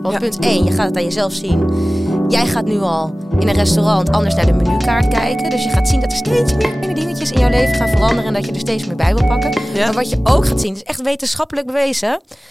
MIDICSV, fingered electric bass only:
0, 0, Header, 1, 2, 480
1, 0, Start_track
1, 0, Key_signature, 2, "minor"
1, 0, Tempo, 731707
1, 987, Time_signature, 4, 2, 24, 8
1, 6977, End_track
2, 0, Start_track
2, 0, Title_t, "Fingered electric bass"
2, 0, Program_c, 0, 33
2, 406, Note_on_c, 0, 42, 80
2, 503, Note_off_c, 0, 42, 0
2, 990, Note_on_c, 0, 40, 96
2, 1343, Note_off_c, 0, 40, 0
2, 2188, Note_on_c, 0, 42, 85
2, 2316, Note_off_c, 0, 42, 0
2, 2328, Note_on_c, 0, 40, 77
2, 2424, Note_off_c, 0, 40, 0
2, 2431, Note_on_c, 0, 52, 86
2, 2671, Note_on_c, 0, 40, 83
2, 2681, Note_off_c, 0, 52, 0
2, 2896, Note_off_c, 0, 40, 0
2, 2909, Note_on_c, 0, 35, 94
2, 3263, Note_off_c, 0, 35, 0
2, 4247, Note_on_c, 0, 37, 76
2, 4343, Note_off_c, 0, 37, 0
2, 4833, Note_on_c, 0, 35, 100
2, 5185, Note_off_c, 0, 35, 0
2, 6645, Note_on_c, 0, 34, 77
2, 6742, Note_off_c, 0, 34, 0
2, 6748, Note_on_c, 0, 35, 104
2, 6977, Note_off_c, 0, 35, 0
2, 6977, End_track
0, 0, End_of_file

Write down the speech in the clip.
Want Ja. punt 1, je gaat het aan jezelf zien. Jij gaat nu al in een restaurant anders naar de menukaart kijken. Dus je gaat zien dat er steeds meer kleine dingetjes in jouw leven gaan veranderen en dat je er steeds meer bij wil pakken. Ja. Maar wat je ook gaat zien, is echt wetenschappelijk bewezen,